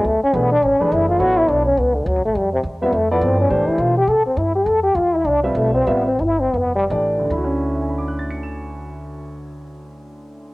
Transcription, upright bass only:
X:1
M:4/4
L:1/8
Q:"Swing" 1/4=208
K:Dlyd
V:1 name="Upright bass" clef=bass
D,, z B,,,2 A,,, z F,,,2 | A,,,2 B,,,2 C,,2 (3D,, C,, A,,, | =F,,2 E,,2 F,,2 =G,,2 | A,, z B,,2 =C, z =G,,2 |
=F,,2 E,,2 =C,,2 B,,,2 | A,,,2 =G,,,2 =F,,,2 A,,,2 | D,,8- | D,,8 |]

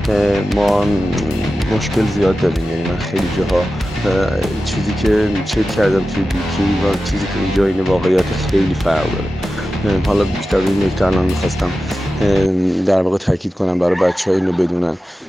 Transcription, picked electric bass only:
X:1
M:4/4
L:1/16
Q:1/4=96
K:Dm
V:1 name="Picked electric bass" clef=bass
D,,,2 z G,,, D,,, D,,,2 D,,,2 D,,, D,,, D,,, C,, D,,, D,,, D,,, | z2 D,,, z D,,, D,,, F,,, D,,, D,,, B,,, D,,,2 D,,,2 D,,, D,,, | D,,,2 z G,,, D,,, D,,,2 D,,, E,,,4 F,,, D,,, G,,,2 | z2 D,,, z D,,, D,,, F,,, D,,, D,,, B,,, D,,,2 D,,,2 D,,, D,,, |
D,,,2 z G,,, D,,, D,,,2 D,,,2 D,,, D,,, D,,, C,, D,,, D,,, D,,, |]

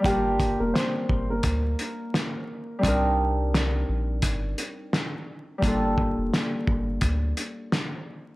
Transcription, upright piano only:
X:1
M:4/4
L:1/16
Q:"Swing 16ths" 1/4=86
K:Gm
V:1 name="Upright piano"
[G,G]3 [B,B] [Cc]3 [B,B]8- [B,B] | z16 | z16 |]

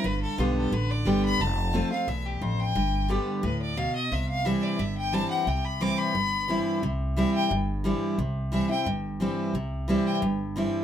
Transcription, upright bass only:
X:1
M:4/4
L:1/8
Q:1/4=177
K:C
V:1 name="Upright bass" clef=bass
G,,,2 B,,,2 A,,,2 G,,,2 | F,,,4 B,,,2 A,,,2 | G,,,4 D,,4 | C,,4 G,,,4 |
C,,4 G,,,4 | C,,4 G,,,4 | C,,4 G,,,4 | C,,4 G,,,4 |]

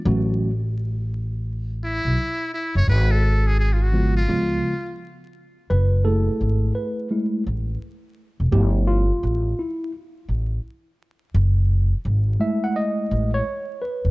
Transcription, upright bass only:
X:1
M:4/4
L:1/16
Q:"Swing 16ths" 1/4=85
K:F#dor
V:1 name="Upright bass" clef=bass
A,,,8- A,,,3 B,,, z3 F,,, | G,,,8 C,,2 z6 | F,,,4 G,,,2 z4 A,,,2 z3 E,,, | =G,,,4 A,,,2 z4 A,,,2 z4 |
F,,,4 G,,,2 z4 A,,,2 z3 E,,, |]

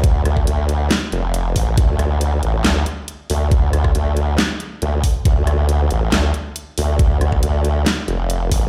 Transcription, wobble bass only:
X:1
M:4/4
L:1/8
Q:1/4=138
K:Dm
V:1 name="Wobble bass" clef=bass
D,, D,, D,,2 z F,,,2 A,,, | D,,3 A,,, D,, z2 D,,- | D,, D,, D,,2 z2 D,, z | D,,3 A,,, D,, z2 D,,- |
D,, D,, D,,2 z F,,,2 A,,, |]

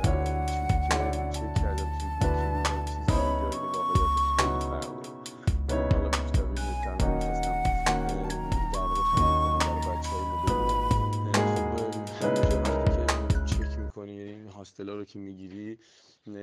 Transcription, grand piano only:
X:1
M:4/4
L:1/8
Q:1/4=69
K:C#dor
V:1 name="Grand piano"
[=D,=DE^EFc]2 [D,D=EFc=d]3 [D,DEFB]2 [C,B,^DE^Bc]- | [C,B,DE^Bc]2 [C,=B,DEF]3 [C,B,DEc]3 | [D,A,CDF]2 [D,A,CFf]3 [D,A,CFd]3 | [G,,A,,G,FB]2 [G,,G,A,FG]2 [C,G,DEB] [C,G,DEA]3 |]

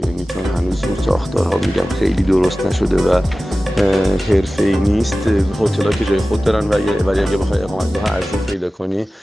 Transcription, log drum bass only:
X:1
M:4/4
L:1/16
Q:"Swing 16ths" 1/4=112
K:Ador
V:1 name="Log drum bass" clef=bass
A,,,3 A,,,2 G,,,2 A,,,3 E,,2 A,,,2 A,,, A,,, | G,,,4- G,,, F,,,2 G,,,2 z A,,,4 G,,,2 | D,,3 D,,2 C,,2 D,,3 G,,2 C,,2 C,, C,, | B,,,4- B,,, A,,,2 B,,,2 z D,,4 B,,,2 |]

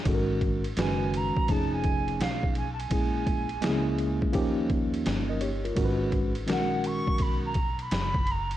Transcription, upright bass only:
X:1
M:4/4
L:1/16
Q:"Swing 16ths" 1/4=84
K:G#dor
V:1 name="Upright bass" clef=bass
G,,,4 F,,,3 z =F,,,4 B,,,4 | A,,,4 C,,3 z D,,4 =G,,,4 | G,,,4 A,,,3 z B,,,4 F,,,4 |]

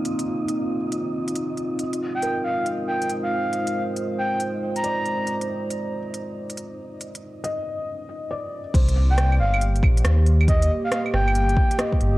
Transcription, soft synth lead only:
X:1
M:4/4
L:1/16
Q:"Swing 16ths" 1/4=138
K:Cm
V:1 name="Soft synth lead"
z16 | z3 g2 z f2 z2 g2 z f3- | f3 z3 g2 z3 b4- b- | b z12 z3 |
z16 | z3 g2 z f2 z8 | e2 z f f z g6 z4 |]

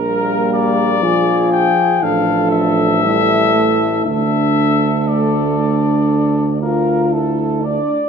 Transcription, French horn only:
X:1
M:4/4
L:1/8
Q:1/4=59
K:Dm
V:1 name="French horn"
B,2 F2 D2 E2 | D2 A, D2 F E D |]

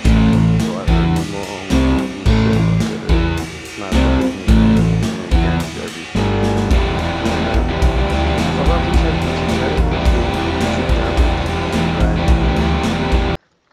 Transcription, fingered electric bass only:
X:1
M:4/4
L:1/8
Q:1/4=108
K:Em
V:1 name="Fingered electric bass" clef=bass
A,,, A,,, z E,, z2 C,, z | A,,, A,,, z E,, z2 C,, z | A,,, A,,, z E,, z2 G,,,2 | E,,, E,,, E,,, E,,, B,,, D,, E,,, E,,, |
E,,, E,,, E,,, E,,, E,,, E,,, E,,, E,,, | E,,, E,,, E,,, E,,, B,,, D,, E,,, E,,, |]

